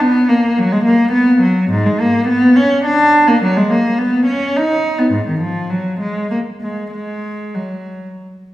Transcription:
0.01 0.29 B3 loud
0.28 0.57 A#3 medium
0.58 0.72 F#3 medium
0.72 0.86 G#3 medium
0.85 1.13 A#3 loud
1.13 1.41 B3 loud
1.42 1.71 F#3 medium
1.70 1.86 G#2 loud
1.86 2.01 G#3 medium
2.00 2.29 A#3 loud
2.28 2.56 B3 loud
2.56 2.85 C#4 loud
2.85 3.27 D4 loud
3.28 3.42 A#3 medium
3.42 3.56 F#3 loud
3.57 3.71 G#3 medium
3.70 3.99 A#3 medium
3.99 4.28 B3 medium
4.26 4.56 C#4 medium
4.56 5.00 D#4 loud
4.99 5.14 B3 medium
5.12 5.28 G#2 medium
5.28 5.43 D#3 medium
5.41 5.71 F3 medium
5.70 6.01 F#3 medium
6.01 6.31 G#3 medium
6.31 6.39 A#3 medium
6.61 6.90 G#3 medium
6.91 7.53 G#3 medium
7.55 8.16 F#3 medium

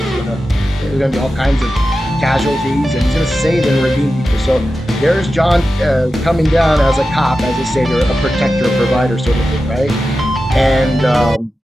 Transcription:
0.00 0.11 C2 medium
0.00 0.16 D2 medium
0.00 0.17 A2 loud
0.00 0.17 D3 medium
0.00 0.16 A4 medium
0.18 0.44 C2 medium
0.18 0.47 D2 medium
0.18 0.47 A2 medium
0.50 1.00 G1 medium
0.50 0.80 G2 medium
0.50 0.80 D3 loud
0.50 0.80 G3 medium
0.50 kick loud
0.50 open hi-hat medium
0.82 1.10 G2 medium
0.82 1.10 D3 medium
1.12 1.37 D1 medium
1.12 1.41 G2 medium
1.12 1.41 D3 medium
1.12 snare loud
1.12 open hi-hat medium
1.44 1.69 G#1 medium
1.44 1.74 G2 medium
1.44 1.74 D3 loud
1.44 1.74 G3 loud
1.44 kick medium
1.62 1.76 D6 medium
1.62 snare soft
1.75 2.01 A1 medium
1.75 2.04 A2 medium
1.75 2.04 E3 medium
1.75 2.06 A3 medium
1.75 1.91 C6 medium
1.75 kick loud
1.75 open hi-hat medium
1.92 2.83 A5 medium
2.05 2.31 C2 medium
2.05 2.35 A2 medium
2.05 2.35 E3 medium
2.25 snare soft
2.37 2.63 A1 loud
2.37 2.67 A2 medium
2.37 2.68 E3 medium
2.37 2.68 A3 loud
2.37 snare loud
2.37 open hi-hat medium
2.68 2.94 D2 medium
2.68 2.98 A2 medium
2.68 2.98 E3 medium
2.85 3.14 D5 medium
2.98 3.26 C2 loud
2.98 3.29 C3 medium
2.98 3.30 G3 medium
2.98 3.30 C4 loud
2.98 kick loud
2.98 open hi-hat medium
3.15 3.31 D5 loud
3.31 3.57 A1 medium
3.31 3.60 C3 medium
3.31 3.60 G3 medium
3.31 3.93 C5 loud
3.62 3.88 C2 loud
3.62 3.93 C3 medium
3.62 3.93 G3 loud
3.62 3.94 C4 loud
3.62 snare loud
3.62 open hi-hat medium
3.94 4.19 C3 medium
3.94 4.23 C3 medium
3.94 4.23 G3 medium
4.25 4.76 D1 medium
4.25 4.55 D2 medium
4.25 4.55 A2 loud
4.25 4.56 D3 medium
4.25 kick loud
4.25 open hi-hat medium
4.57 4.86 D2 medium
4.57 4.86 A2 medium
4.73 snare soft
4.88 5.13 C2 medium
4.88 5.18 D2 medium
4.88 5.18 A2 medium
4.88 5.19 D3 medium
4.88 snare loud
4.88 open hi-hat medium
5.19 5.44 C2 medium
5.19 5.48 D2 medium
5.19 5.48 A2 medium
5.50 6.01 G1 medium
5.50 5.80 G2 medium
5.50 5.81 D3 medium
5.50 5.82 G3 loud
5.50 kick loud
5.50 open hi-hat medium
5.82 6.11 G2 medium
5.82 6.11 D3 medium
6.13 6.38 D1 medium
6.13 6.43 G2 medium
6.13 6.43 D3 medium
6.13 snare loud
6.13 open hi-hat medium
6.45 6.70 G1 medium
6.45 6.75 G2 medium
6.45 6.75 D3 medium
6.45 6.76 G3 loud
6.45 kick medium
6.61 6.78 D6 medium
6.61 snare soft
6.76 7.01 A1 medium
6.76 7.07 A2 medium
6.76 7.07 E3 medium
6.76 7.07 A3 medium
6.76 6.93 C6 medium
6.76 kick loud
6.76 open hi-hat medium
6.92 7.84 A5 loud
7.08 7.33 C2 medium
7.08 7.36 A2 medium
7.08 7.37 E3 medium
7.24 snare soft
7.38 7.63 A1 medium
7.38 7.69 A2 medium
7.38 7.69 E3 medium
7.38 7.70 A3 loud
7.38 snare loud
7.38 open hi-hat medium
7.70 7.95 B1 medium
7.70 7.99 A2 medium
7.70 7.99 E3 medium
7.86 8.16 D5 medium
8.01 8.26 C2 medium
8.01 8.31 C3 medium
8.01 8.31 G3 medium
8.01 8.32 C4 medium
8.01 kick loud
8.01 crash loud
8.18 8.33 D5 medium
8.33 8.58 A1 medium
8.33 8.62 C3 medium
8.33 8.62 G3 medium
8.33 8.94 C5 loud
8.64 8.89 C2 medium
8.64 8.94 C3 medium
8.64 8.94 G3 medium
8.64 8.95 C4 loud
8.64 snare loud
8.64 open hi-hat medium
8.95 9.20 C3 medium
8.95 9.24 C3 medium
8.95 9.24 G3 medium
9.25 9.75 D1 medium
9.25 9.56 D2 medium
9.25 9.56 A2 medium
9.25 9.56 D3 loud
9.25 kick loud
9.25 open hi-hat medium
9.57 9.86 D2 medium
9.57 9.86 A2 medium
9.75 snare soft
9.87 10.14 C2 medium
9.87 10.18 D2 medium
9.87 10.18 A2 loud
9.87 10.18 D3 loud
9.87 snare loud
9.87 open hi-hat medium
10.19 10.45 F1 medium
10.19 10.48 D2 medium
10.19 10.49 A2 medium
10.19 10.35 C6 loud
10.36 10.51 A5 medium
10.50 11.01 G1 loud
10.50 10.80 G2 medium
10.50 10.81 D3 loud
10.50 10.81 G3 loud
10.50 10.67 G5 medium
10.50 kick loud
10.50 open hi-hat medium
10.67 10.82 F5 medium
10.82 11.11 G2 medium
10.82 11.11 D3 medium
10.82 10.99 D5 medium
10.99 11.14 A4 loud
11.14 11.37 D1 loud
11.14 11.37 G2 medium
11.14 11.37 D3 medium
11.14 11.37 B4 loud
11.14 snare loud
11.14 open hi-hat medium

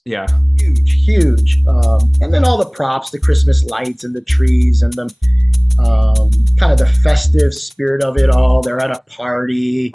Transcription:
0.27 2.23 C#2 medium
0.27 shaker soft
0.59 shaker medium
0.76 shaker soft
0.90 shaker soft
1.21 shaker medium
1.38 shaker soft
1.52 shaker soft
1.83 shaker medium
2.00 shaker soft
2.14 shaker soft
2.29 2.52 E2 medium
2.45 shaker medium
2.61 shaker soft
2.76 shaker soft
3.07 shaker medium
3.22 3.61 C#2 loud
3.22 shaker soft
3.38 shaker soft
3.68 shaker medium
3.85 shaker soft
3.99 shaker soft
4.29 4.85 C#2 medium
4.29 shaker medium
4.47 shaker soft
4.61 shaker soft
4.92 shaker medium
5.09 shaker soft
5.22 7.17 B1 medium
5.22 shaker soft
5.54 shaker medium
5.71 shaker soft
5.85 shaker soft
6.16 shaker medium
6.32 shaker soft
6.47 shaker soft
6.78 shaker medium
6.94 shaker soft
7.09 shaker soft
7.24 7.47 D2 medium
7.39 shaker medium
7.56 shaker soft
7.70 shaker soft
8.01 shaker medium
8.17 8.56 B1 loud
8.17 shaker soft
8.32 shaker soft
8.63 shaker medium
8.80 shaker soft
8.94 shaker soft

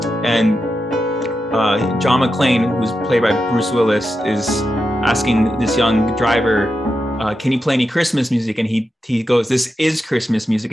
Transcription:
0.00 1.76 A2 medium
0.00 1.76 E3 medium
0.00 0.03 C#4 medium
0.00 0.26 C#4 medium
0.00 0.03 A4 medium
0.00 0.26 A4 medium
0.00 0.33 B4 loud
0.00 0.26 C#5 medium
0.32 0.55 C#4 medium
0.32 0.55 A4 medium
0.32 0.56 B4 medium
0.62 0.85 C#4 medium
0.62 0.85 A4 medium
0.62 0.86 B4 medium
0.91 1.14 C#4 medium
0.91 1.15 A4 medium
0.91 1.15 B4 loud
1.21 1.44 C#4 medium
1.21 1.44 A4 medium
1.21 1.45 B4 medium
1.51 1.74 C#4 medium
1.51 1.75 A4 medium
1.51 1.75 B4 medium
1.80 4.15 F#2 medium
1.80 4.14 C#3 medium
1.80 2.28 C#4 medium
1.80 2.28 F#4 medium
1.80 2.28 A#4 medium
2.40 2.63 C#4 medium
2.40 2.64 F#4 medium
2.40 2.64 C#5 medium
2.70 2.93 C#4 medium
2.70 2.93 F#4 medium
2.70 2.94 A#4 medium
3.00 3.23 C#4 medium
3.00 3.23 F#4 medium
3.00 3.24 A#4 medium
3.29 3.53 C#4 loud
3.29 3.53 F#4 loud
3.29 3.53 A#4 loud
3.59 3.82 C#4 medium
3.59 3.82 F#4 medium
3.59 3.82 A#4 medium
4.04 4.18 D#5 medium
4.04 4.18 G#5 medium
4.19 4.32 C#5 medium
4.19 4.33 F#5 medium
4.33 4.46 G#4 medium
4.33 4.61 C#5 medium
4.47 6.81 C#2 medium
4.47 6.81 G#2 medium
4.47 4.71 C#4 loud
4.47 4.71 E4 medium
4.47 4.71 G#4 loud
4.77 5.00 C#4 medium
4.77 5.01 E4 medium
4.77 5.01 F#4 medium
5.06 5.30 C#4 medium
5.06 5.30 E4 medium
5.06 5.31 G#4 medium
5.37 5.60 C#4 medium
5.37 5.60 E4 medium
5.37 5.61 G#4 medium
5.67 5.90 C#4 loud
5.67 5.90 E4 loud
5.67 5.91 B4 loud
5.96 6.20 C#4 medium
5.96 6.20 E4 medium
5.96 6.20 F#4 medium
6.27 6.50 C#4 medium
6.27 6.50 E4 medium
6.27 6.50 B4 medium
6.56 6.79 C#4 medium
6.56 6.79 E4 medium
6.56 6.80 G#4 loud
6.85 7.13 C#2 medium
6.85 7.13 C#4 medium
6.85 7.13 E4 medium
6.85 7.13 G#4 medium

